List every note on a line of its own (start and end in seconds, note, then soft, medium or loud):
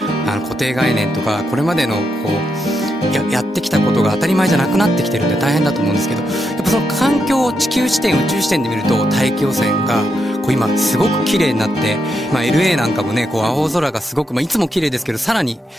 0.07 0.26 D#3 medium
0.07 0.26 G3 medium
0.07 0.26 A#3 medium
0.07 0.24 D#4 medium
0.07 0.23 G4 medium
0.24 0.80 A#3 soft
0.24 0.80 D#4 medium
0.24 0.80 G4 medium
0.80 1.17 D#3 medium
0.80 1.15 G3 medium
0.80 1.16 A#3 medium
0.80 1.17 D#4 medium
0.80 1.18 G4 medium
1.16 1.35 G3 medium
1.16 1.36 A#3 medium
1.16 1.35 D#4 medium
1.16 1.34 G4 medium
1.35 1.74 A#3 soft
1.35 1.73 D#4 medium
1.35 1.70 G4 medium
1.72 1.90 A#3 soft
1.72 1.91 D#4 medium
1.72 1.90 G4 medium
1.90 2.26 G3 medium
1.90 2.27 A#3 medium
1.90 2.27 D#4 medium
1.90 2.28 G4 medium
2.26 2.63 D#3 medium
2.26 2.63 G3 loud
2.26 2.64 A#3 medium
2.26 2.64 D#4 medium
2.26 2.65 G4 medium
2.64 2.82 G3 medium
2.64 2.83 A#3 medium
2.64 2.82 D#4 medium
2.64 2.80 G4 medium
2.82 3.02 A#3 medium
2.82 3.01 D#4 medium
2.82 3.00 G4 medium
3.01 3.19 G#2 medium
3.01 3.19 D#3 medium
3.01 3.19 G#3 medium
3.01 3.19 C4 medium
3.01 3.18 D#4 medium
3.01 3.17 G#4 medium
3.18 3.73 G#3 soft
3.18 3.73 C4 soft
3.18 3.74 D#4 medium
3.18 3.73 G#4 medium
3.72 4.09 G#2 medium
3.72 4.10 D#3 medium
3.72 4.07 G#3 medium
3.72 4.09 C4 medium
3.72 4.10 D#4 medium
3.72 4.11 G#4 loud
4.09 4.27 G#3 medium
4.09 4.28 C4 medium
4.09 4.28 D#4 medium
4.09 4.26 G#4 medium
4.27 4.46 G#3 medium
4.27 4.47 C4 soft
4.27 4.47 D#4 medium
4.27 4.46 G#4 medium
4.46 4.64 A#2 medium
4.46 4.64 D3 medium
4.46 4.65 F3 medium
4.46 4.65 A#3 medium
4.46 4.65 D4 medium
4.46 4.63 A#4 medium
4.64 4.82 F3 soft
4.64 4.83 A#3 medium
4.64 4.83 D4 medium
4.64 4.82 A#4 medium
4.83 5.19 F3 medium
4.83 5.20 A#3 medium
4.83 5.20 D4 medium
4.83 5.21 A#4 medium
5.20 5.56 A#2 medium
5.20 5.56 D3 medium
5.20 5.55 F3 medium
5.20 5.57 A#3 medium
5.20 5.57 D4 medium
5.20 5.57 A#4 medium
5.57 5.74 F3 medium
5.57 5.75 A#3 medium
5.57 5.76 D4 medium
5.61 5.74 A#4 medium
5.75 5.93 F3 medium
5.75 5.93 A#3 medium
5.75 5.93 D4 medium
5.75 5.93 A#4 medium
5.93 6.29 D#3 medium
5.93 6.28 G3 medium
5.93 6.30 A#3 medium
5.93 6.30 D#4 medium
5.93 6.30 A#4 medium
6.30 6.47 G3 medium
6.30 6.48 A#3 medium
6.30 6.48 D#4 medium
6.30 6.46 A#4 medium
6.47 6.66 A#3 soft
6.47 6.66 D#4 medium
6.47 6.65 A#4 medium
6.66 7.02 D#3 medium
6.66 7.00 G3 medium
6.66 7.02 A#3 medium
6.66 7.03 D#4 medium
6.66 7.03 A#4 medium
7.02 7.20 G3 medium
7.02 7.20 A#3 medium
7.02 7.21 D#4 medium
7.02 7.19 A#4 medium
7.20 7.58 A#3 soft
7.20 7.57 D#4 soft
7.20 7.55 A#4 medium
7.56 7.76 A#3 medium
7.56 7.76 D#4 soft
7.56 7.74 A#4 medium
7.76 7.93 G3 medium
7.76 7.94 A#3 medium
7.76 7.93 D#4 medium
7.76 7.91 A#4 medium
7.92 8.10 A#3 soft
7.92 8.12 D#4 medium
7.92 8.11 A#4 medium
8.11 8.29 D#3 medium
8.11 8.30 G3 medium
8.11 8.29 A#3 loud
8.11 8.30 D#4 loud
8.11 8.28 A#4 medium
8.29 8.67 A#3 soft
8.29 8.66 D#4 medium
8.29 8.64 A#4 medium
8.65 8.85 A#3 soft
8.65 8.84 D#4 soft
8.65 8.83 A#4 medium
8.83 9.20 G#2 medium
8.83 9.20 D#3 medium
8.83 9.18 G#3 medium
8.83 9.19 C4 medium
8.83 9.20 D#4 medium
8.83 9.21 G#4 medium
9.19 9.38 G#3 medium
9.19 9.38 C4 medium
9.19 9.38 D#4 medium
9.19 9.36 G#4 medium
9.38 9.56 G#3 soft
9.38 9.56 C4 medium
9.38 9.57 D#4 medium
9.38 9.56 G#4 medium
9.56 9.93 G#2 medium
9.56 9.93 D#3 medium
9.56 9.91 G#3 medium
9.56 9.92 C4 medium
9.56 9.93 D#4 medium
9.56 9.94 G#4 medium
9.92 10.11 G#3 medium
9.92 10.12 C4 medium
9.92 10.11 D#4 medium
9.92 10.09 G#4 medium
10.10 10.49 C4 medium
10.10 10.48 D#4 medium
10.10 10.46 G#4 medium
10.14 10.50 G#3 medium
10.48 10.64 G#3 medium
10.48 10.66 C4 soft
10.48 10.67 D#4 medium
10.48 10.66 G#4 medium
10.65 10.84 G#3 medium
10.65 10.85 C4 medium
10.65 10.83 D#4 medium
10.65 10.82 G#4 medium
10.83 11.02 C4 medium
10.83 11.02 D#4 medium
10.83 11.02 G#4 medium
10.87 11.02 G#3 soft
11.01 11.20 G#2 medium
11.01 11.21 D#3 medium
11.01 11.21 G#3 medium
11.01 11.21 C4 medium
11.01 11.20 D#4 medium
11.01 11.19 G#4 loud
11.20 11.58 G#3 soft
11.20 11.57 C4 medium
11.20 11.56 D#4 medium
11.20 11.55 G#4 medium
11.56 11.75 G#3 soft
11.56 11.75 C4 soft
11.56 11.75 D#4 medium
11.56 11.75 G#4 medium
11.74 12.12 D#3 medium
11.74 12.10 G3 medium
11.74 12.11 A#3 medium
11.74 12.13 D#4 medium
11.74 12.13 G4 medium
12.11 12.30 G3 medium
12.11 12.31 A#3 medium
12.11 12.30 D#4 medium
12.11 12.28 G4 medium
12.29 12.47 A#3 soft
12.29 12.48 D#4 medium
12.29 12.48 G4 medium
12.48 12.85 D#3 medium
12.48 12.82 G3 medium
12.48 12.84 A#3 medium
12.48 12.85 D#4 medium
12.48 12.86 G4 medium
12.83 13.03 G3 medium
12.83 13.04 A#3 medium
12.83 13.03 D#4 medium
12.83 13.01 G4 medium
13.02 13.41 A#3 medium
13.02 13.40 D#4 medium
13.02 13.38 G4 medium
13.40 13.48 A#3 medium
13.40 13.48 D#4 medium
13.40 13.48 G4 medium